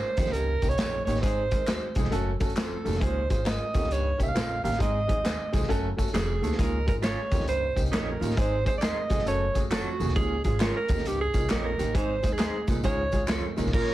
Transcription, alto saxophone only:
Already playing: C5
0.32 A#4
0.69 C#5
1.05 C#5
1.21 C5
2.57 A4
3.01 C5
3.31 C5
3.47 D#5
3.92 C#5
4.23 E5
4.29 F5
4.64 F5
4.82 D#5
6.14 G#4
6.59 A#4
6.89 A#4
7.04 C#5
7.49 C5
7.94 A#4
8.38 C5
8.67 C5
8.78 D5
8.82 D#5
9.28 C#5
9.72 F#4
10.16 G#4
10.45 G#4
10.62 A#4
10.77 A#4
11.08 G4
11.21 G#4
11.51 A#4
11.65 A#4
11.96 C5
12.33 G#4
12.85 C#5
13.75 A#4

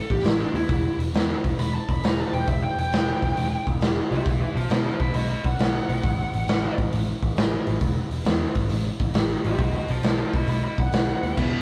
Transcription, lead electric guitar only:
Already playing: A4
0.10 G4
0.25 E4
0.40 D4
0.54 E4
1.59 B5
1.75 A5
1.90 B5
2.04 A#5
2.20 A5
2.33 G5
2.48 E5
2.63 G5
2.79 G5
4.11 G4 E5
4.26 B4 E5
4.41 B4 E5
4.55 C5 A5
4.71 C5 A5
4.86 C5 A5
5.00 D#5 B5
5.15 D#5 B5
5.30 D#5 B5
5.46 F#5
9.46 G4 E5
9.61 F#4 D#5
9.75 F#4 D#5
9.90 C5 A5
10.06 C5 A5
10.19 C5 A5
10.35 D#5 B5
10.49 D#5 B5
10.64 D#5 B5
10.80 F#5
11.37 E5

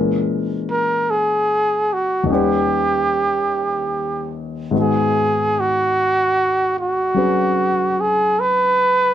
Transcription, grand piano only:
Already playing: A#2 E3 G#3 C#4 A#4
2.23 D#2 D#3
2.28 G3 C#4
2.33 B4 F#5
4.71 G#2 D#3 B3
4.75 F#4
7.14 F#3 C#4 G#4 B4

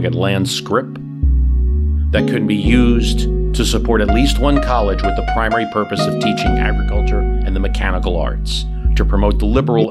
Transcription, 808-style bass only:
Already playing: B2
1.23 B1
1.70 D2
2.65 G#1
4.08 G#1
6.46 G#1
6.94 G#1
8.85 G#1
9.56 D#3

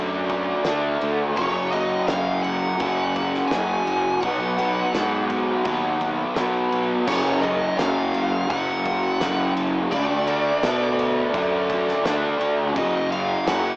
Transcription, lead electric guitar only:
1.37 C#5
1.72 D#5
2.07 F5
2.43 F#5
3.47 G#5
4.21 F#5
7.07 C#5
7.41 D#5
7.78 F5
8.50 F#5
9.92 D5
12.77 D#5
13.12 F5
13.48 F#5

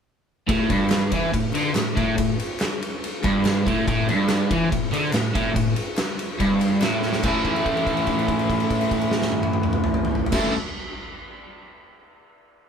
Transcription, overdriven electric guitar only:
0.48 A2
0.70 G2
1.12 E3
1.33 A2
1.54 D3
1.75 A2
1.96 A2
2.18 A2
3.23 G2
3.66 A2
3.87 A2
4.08 G2
4.51 E3
4.71 A2
4.93 D3
5.14 A2
5.35 A2
5.55 A2
6.39 G2
6.81 A2
7.24 A2 A3 C#4 E4 A4
10.32 A2 A3 C#4 E4 A4

